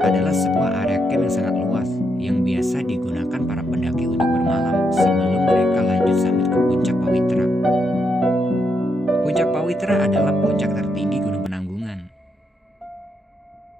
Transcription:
<<
  \new Staff \with { instrumentName = "Grand piano" } { \time 3/4 \key b \minor \tempo 4 = 110 << { fis''4 e''8 d''8 cis''8. r16 | r2. | r4. g''8 e''8 d''8 | fis''4 cis''4 ais'4 |
b'4 cis''4 <d'' fis''>4 | e''4. d''8 e''4 | d''8 e''8 d''4 r4 | } \\ { <ais' cis''>4. r8 <fis' ais'>4 | r2. | r2. | <ais' cis''>4 <fis' ais'>4 <cis' fis'>4 |
<d' fis'>4 fis'4 <fis' b' d''>4 | b'4. b'8 b'4 | a'8 cis''8 a'4 r4 | } >> }
  \new Staff \with { instrumentName = "Grand piano" } { \clef bass \time 3/4 \key b \minor fis,8 cis8 ais8 cis'8 ais8 cis'8 | b,8 fis8 b8 fis'8 b8 d'8 | e,8 b,8 e8 b8 e8 g8 | fis,8 cis8 ais8 fis,8 ais8 cis8 |
b,8 fis8 b,8 fis8 b,8 fis8 | b,8 fis8 d'4 fis'4 | g,8 d8 a4 d'4 | }
>>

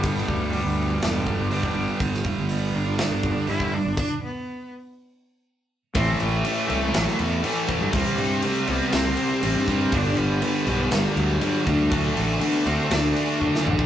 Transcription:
<<
  \new Staff \with { instrumentName = "Clean electric guitar" } { \time 4/4 \key g \major \tempo 4 = 121 <g, d g b d' g'>8 <g b d' g'>8 <g b d' g'>4 <g, d g b d' g'>8 <g b d' g'>8 <g b d' g'>8 <g b d' g'>8 | r1 | r1 | r1 |
r1 | r1 | r1 | }
  \new Staff \with { instrumentName = "Cello" } { \time 4/4 \key g \major g8 g2 r4. | r8 a8 b8 d'8 d'4 e'8 d'8 | d'8 b4 r2 r8 | c'8 a4. fis8 e4~ e16 fis16 |
e8 g8 a8 b8 c'4. r8 | d'8 b4. g8 fis4~ fis16 g16 | fis8 a8 b8 c'8 d'4. r8 | }
  \new Staff \with { instrumentName = "Distorted electric guitar" } { \clef bass \time 4/4 \key g \major r1 | r1 | r1 | <a, e a>4 <a, e a>8 <a, e a>8 <a, e a>4 <a, e a>8 <a, e a>8 |
<c g c'>4 <c g c'>8 <c g c'>8 <c g c'>4 <c g c'>8 <c g c'>8 | <g, d g>4 <g, d g>8 <g, d g>8 <g, d g>4 <g, d g>8 <d a d'>8 | <d a d'>4 <d a d'>8 <d a d'>8 <d a d'>4 <d a d'>8 <d a d'>8 | }
  \new Staff \with { instrumentName = "Distorted electric guitar" } { \clef bass \time 4/4 \key g \major <g, d g>2. <g, d g>8 <g, d g>8~ | <g, d g>2. <g, d g>8 r8 | r1 | <a, e a>4 <a, e a>8 <a, e a>8 <a, e a>4 <a, e a>8 <a, e a>8 |
<c g c'>4 <c g c'>8 <c g c'>8 <c g c'>4 <c g c'>8 <c g c'>8 | <g, d g>4 <g, d g>8 <g, d g>8 <g, d g>4 <g, d g>8 <d a d'>8 | <d a d'>4 <d a d'>8 <d a d'>8 <d a d'>4 <d a d'>8 <d a d'>8 | }
  \new Staff \with { instrumentName = "Fingered electric bass" } { \clef bass \time 4/4 \key g \major g,,8 d,8. d,8. e,,8. g,,8 r16 g,,16 r16 | g,,8 r16 g,,8. g,,8 r16 g,,8 r16 g,8. g,,16 | r1 | a,,8 a,,8 r8 c,8 a,,16 r16 e,8 r8. g,16 |
c,16 r16 g,8 r8 c,16 r16 c,8 r8 a,,16 g,8. | g,,8 g,,8 r8 b,,8 g,,16 r16 d,8 r8 d,8~ | d,8 a,,8 r8 d,16 r16 d,8 r8 fis,,8 a,,8 | }
  \new DrumStaff \with { instrumentName = "Drums" } \drummode { \time 4/4 <hho bd>16 sn16 bd8 hho4 <hho sn>8 bd8 hho16 bd8. | <hho bd>16 sn16 bd8 hho4 <hho sn>8 bd8 hho16 bd8. | <cymc bd>4 r4 r4 r4 | <cymc bd>8 cymc8 cymc8 cymc8 <cymc sn>8 cymc8 cymc8 <cymc bd>8 |
<cymc bd>8 cymc8 cymc8 cymc8 <cymc sn>8 cymc8 cymc8 <cymc bd sn>8 | <cymc bd>8 cymc8 cymc8 cymc8 <cymc sn>8 cymc8 cymc8 <cymc bd>8 | <cymc bd>8 cymc8 cymc8 cymc8 <cymc sn>8 cymc8 bd16 sn16 toml16 bd16 | }
>>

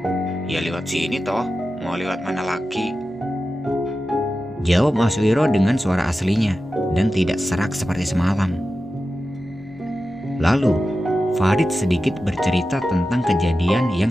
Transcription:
<<
  \new Staff \with { instrumentName = "Felt piano" } { \time 4/4 \key fis \major \tempo 4 = 68 << { <ais' fis''>2. r4 | \key des \major <f' aes' f''>8 <aes' f'' aes''>4 <bes' bes''>8 <aes' ees'' f'' aes''>4. <ges' bes' des'' ges''>8~ | <ges' bes' des'' ges''>2~ <ges' bes' des'' ges''>8 r4. | <ees' ges' c'' ees''>8 <ges' ges''>8 <aes' c'' aes''>4 <bes' ees'' ges'' bes''>8 <bes' bes''>8 <aes' aes''>8 <c'' c'''>8 | } \\ { r4. fis''16 dis''16 cis''16 eis''16 fis''8 gis''8 fis''8 | r1 | r1 | r1 | } >> }
  \new Staff \with { instrumentName = "Felt piano" } { \clef bass \time 4/4 \key fis \major <fis,, fis,>8 cis8 fis8 ais8 cis'8 fis8 ais8 cis8 | \key des \major des,8 aes,8 f8 des8 aes,4 des8 aes,8 | <ges,, ges,>8 des8 des'8 bes8 des4 bes8 des8 | <aes,, aes,>8 ees8 c'8 ees8 c'4 ees8 c'8 | }
>>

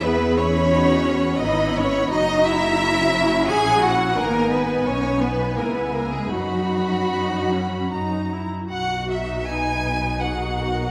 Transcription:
<<
  \new Staff \with { instrumentName = "Violin section" } { \time 3/4 \key b \major \tempo 4 = 85 b''2 b''4 | ais''2 fis''4 | gis''2 gis''4 | b''2 ais''8 r8 |
fis''8 e''8 gis''4 fis''4 | }
  \new Staff \with { instrumentName = "Violin section" } { \time 3/4 \key b \major << { b'8 cis''4. dis''8 cis''8 | dis''8 e''4. gis''8 fis''8 | ais'8 b'8 cis''8 b'8 ais'16 b'16 ais'16 gis'16 | fis'2~ fis'8 r8 |
fis'4 b'4 gis'8 ais'8 | } \\ { r2. | r2. | r2. | r2. |
dis'2 dis'4 | } >> }
  \new Staff \with { instrumentName = "Viola section" } { \time 3/4 \key b \major << { gis'4 fis'4 e'4 | fis'4 fis'4 e'4 | dis'4 dis'4 e'4 | fis'4 dis'8 cis'8 dis'8 e'8 |
fis'4 dis'4 fis'4 | } \\ { e'4 dis'8 cis'8 b4 | dis'4 cis'2 | b2. | dis'4 r2 |
r2. | } >> }
  \new Staff \with { instrumentName = "Cello section" } { \time 3/4 \key b \major b8 cis'4. dis'8 cis'8 | dis'8 e'4. gis'8 fis'8 | ais8 b8 cis'8 b8 ais16 b16 ais16 gis16 | fis2~ fis8 r8 |
b,2. | }
  \new Staff \with { instrumentName = "Double bass section" } { \clef bass \time 3/4 \key b \major e,2 gis,,4 | fis,,2 ais,,4 | gis,,4 b,,4 cis,4 | fis,2 fis,8 r8 |
b,,2. | }
>>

